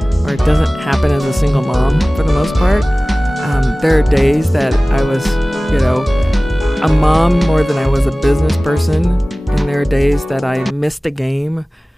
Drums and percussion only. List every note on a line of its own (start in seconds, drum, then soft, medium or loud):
0.01 kick medium
0.01 closed hi-hat medium
0.12 open hi-hat medium
0.28 snare medium
0.28 closed hi-hat soft
0.39 kick loud
0.39 closed hi-hat medium
0.39 tambourine medium
0.55 closed hi-hat soft
0.66 closed hi-hat medium
0.66 tambourine medium
0.82 closed hi-hat medium
0.93 snare loud
0.93 clap medium
0.93 closed hi-hat medium
0.93 tambourine loud
1.09 closed hi-hat soft
1.20 open hi-hat medium
1.20 tambourine medium
1.36 kick medium
1.36 closed hi-hat medium
1.47 closed hi-hat medium
1.47 tambourine medium
1.63 closed hi-hat medium
1.74 kick loud
1.74 closed hi-hat medium
1.74 tambourine medium
1.90 kick medium
1.90 closed hi-hat medium
2.01 snare loud
2.01 clap medium
2.01 closed hi-hat medium
2.01 tambourine loud
2.17 kick medium
2.17 closed hi-hat medium
2.28 open hi-hat medium
2.44 snare medium
2.44 closed hi-hat medium
2.55 kick loud
2.55 closed hi-hat medium
2.55 tambourine medium
2.71 closed hi-hat soft
2.82 kick loud
2.82 closed hi-hat medium
2.82 tambourine medium
2.98 closed hi-hat medium
3.09 snare loud
3.09 clap medium
3.09 closed hi-hat medium
3.09 tambourine loud
3.25 closed hi-hat medium
3.36 open hi-hat medium
3.36 tambourine medium
3.52 kick medium
3.52 closed hi-hat medium
3.63 closed hi-hat medium
3.63 tambourine medium
3.79 closed hi-hat soft
3.90 kick loud
3.90 closed hi-hat medium
3.90 tambourine medium
4.06 kick medium
4.06 closed hi-hat medium
4.17 snare loud
4.17 clap loud
4.17 closed hi-hat medium
4.17 tambourine loud
4.34 closed hi-hat medium
4.44 open hi-hat medium
4.60 snare medium
4.60 closed hi-hat medium
4.71 kick loud
4.71 closed hi-hat medium
4.71 tambourine medium
4.87 closed hi-hat soft
4.98 closed hi-hat medium
4.98 tambourine medium
5.14 closed hi-hat medium
5.25 snare loud
5.25 clap medium
5.25 closed hi-hat medium
5.25 tambourine loud
5.42 closed hi-hat medium
5.53 open hi-hat medium
5.53 tambourine medium
5.69 kick medium
5.69 closed hi-hat medium
5.79 closed hi-hat medium
5.79 tambourine medium
5.96 closed hi-hat soft
6.06 kick medium
6.06 closed hi-hat medium
6.06 tambourine medium
6.23 kick medium
6.23 closed hi-hat medium
6.33 snare loud
6.33 clap medium
6.33 closed hi-hat medium
6.33 tambourine medium
6.50 kick medium
6.50 closed hi-hat medium
6.60 open hi-hat medium
6.77 snare medium
6.77 closed hi-hat medium
6.87 kick loud
6.87 closed hi-hat medium
6.87 tambourine medium
7.04 closed hi-hat soft
7.14 kick medium
7.14 snare medium
7.14 closed hi-hat medium
7.14 tambourine medium
7.31 closed hi-hat medium
7.41 snare loud
7.41 clap medium
7.41 closed hi-hat medium
7.41 tambourine loud
7.58 closed hi-hat medium
7.69 open hi-hat medium
7.69 tambourine medium
7.85 kick medium
7.85 closed hi-hat soft
7.96 closed hi-hat medium
7.96 tambourine medium
8.12 closed hi-hat soft
8.22 closed hi-hat medium
8.22 tambourine medium
8.39 closed hi-hat medium
8.50 snare loud
8.50 clap loud
8.50 closed hi-hat medium
8.50 tambourine loud
8.66 closed hi-hat medium
8.77 open hi-hat medium
8.93 snare medium
8.93 closed hi-hat medium
9.04 kick loud
9.04 closed hi-hat medium
9.20 closed hi-hat soft
9.31 snare medium
9.31 closed hi-hat medium
9.47 kick medium
9.47 closed hi-hat soft
9.57 snare medium
9.57 clap medium
9.57 closed hi-hat medium
9.74 closed hi-hat soft
9.85 kick medium
9.85 closed hi-hat medium
10.01 kick medium
10.01 closed hi-hat medium
10.12 closed hi-hat medium
10.28 closed hi-hat soft
10.39 closed hi-hat medium
10.55 closed hi-hat medium
10.66 snare loud
10.66 clap medium
10.66 closed hi-hat medium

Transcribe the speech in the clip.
or it doesn't happen as a single mom for the most part. Um, there are days that I was, you know, a mom more than I was a business person, and there are days that I missed a game,